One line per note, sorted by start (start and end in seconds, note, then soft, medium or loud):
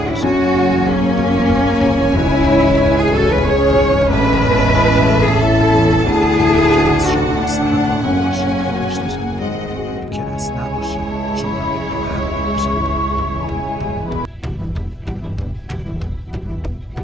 0.00 0.19 D2 medium
0.00 0.20 D2 medium
0.00 0.26 A2 medium
0.00 0.20 A3 medium
0.00 0.11 D4 medium
0.00 0.26 F#4 medium
0.00 0.27 A4 medium
0.00 0.20 D5 medium
0.00 0.19 F#5 medium
0.08 0.23 C#4 medium
0.08 0.24 E4 medium
0.22 2.12 F#2 medium
0.22 2.16 F#2 medium
0.22 2.12 A#3 medium
0.22 0.86 C#4 medium
0.22 0.86 F#4 loud
0.22 4.07 C#5 medium
0.22 4.06 G#5 medium
0.54 1.06 C#3 medium
0.86 2.16 A#3 loud
0.86 2.17 C#4 loud
0.86 1.38 G#4 medium
1.18 1.71 A#4 medium
1.51 2.03 C#4 medium
1.83 2.16 C#3 medium
2.15 4.06 C#2 medium
2.15 4.07 C#2 medium
2.15 6.02 C#4 medium
2.15 2.98 C#4 medium
2.15 2.98 E4 loud
2.48 3.01 G#2 medium
2.81 3.33 E4 medium
2.98 3.14 E4 medium
2.98 3.15 G#4 loud
3.13 3.30 F#4 medium
3.13 3.66 G#4 medium
3.13 3.30 A4 loud
3.30 3.45 G#4 medium
3.30 3.47 B4 loud
3.46 3.98 C#4 medium
3.46 3.94 G#4 loud
3.46 4.11 C#5 loud
3.78 4.10 G#2 medium
4.10 6.01 A1 medium
4.10 6.02 A1 medium
4.10 5.23 G#3 loud
4.10 5.22 B4 loud
4.10 6.02 E5 medium
4.10 8.01 A5 medium
4.43 4.95 E2 medium
4.76 5.28 E4 medium
5.09 5.61 A4 medium
5.26 5.40 E4 medium
5.26 5.41 G#4 loud
5.42 5.93 C#4 medium
5.42 6.05 E4 loud
5.42 6.06 A4 loud
5.74 6.06 E2 medium
6.06 8.05 D2 medium
6.06 8.01 D2 medium
6.06 8.01 D4 medium
6.06 7.03 E4 loud
6.06 7.06 G#4 loud
6.06 9.37 F#5 medium
6.39 6.92 A2 medium
6.71 7.25 F#4 medium
7.04 7.38 D4 medium
7.04 7.38 F#4 medium
7.04 7.58 A4 medium
7.37 8.05 A3 medium
7.37 7.91 D4 medium
7.37 8.05 D4 medium
7.71 8.05 A2 soft
8.04 9.38 F#1 medium
8.04 9.37 F#2 medium
8.04 9.04 A#3 medium
8.04 9.37 A#3 medium
8.04 9.05 C#4 medium
8.04 9.38 G#5 medium
8.39 8.93 C#3 soft
8.73 9.28 F#4 soft
9.07 9.41 F#3 medium
9.07 9.42 A#3 medium
9.07 9.41 G#4 soft
9.41 9.91 G#1 medium
9.41 10.10 G#2 medium
9.41 9.88 G#3 soft
9.41 10.13 G#3 medium
9.41 10.13 C4 medium
9.41 9.88 D#5 medium
9.41 9.88 F#5 soft
9.76 10.08 F#4 soft
9.76 10.09 G#4 soft
10.11 12.06 C#2 soft
10.11 14.04 C#2 medium
10.11 14.04 G#3 soft
10.11 14.04 E4 soft
10.11 14.03 C#5 soft
10.11 11.08 G#5 medium
10.45 10.98 G#3 soft
10.78 11.31 E4 soft
11.11 11.64 G#3 soft
11.11 11.44 A5 medium
11.43 11.97 E4 soft
11.43 12.10 B5 medium
11.77 12.30 G#4 soft
12.10 14.03 C#2 soft
12.10 13.39 C#6 medium
12.44 12.96 G#3 soft
12.76 13.28 E4 soft
13.09 13.62 G#4 soft
13.41 13.94 E4 soft
13.41 14.08 G#5 medium
13.75 14.08 G#4 soft
14.07 14.25 E1 medium
14.07 14.25 E2 medium
14.07 14.25 G#3 medium
14.07 14.25 E4 medium
14.07 14.25 B4 medium
14.07 14.25 B5 medium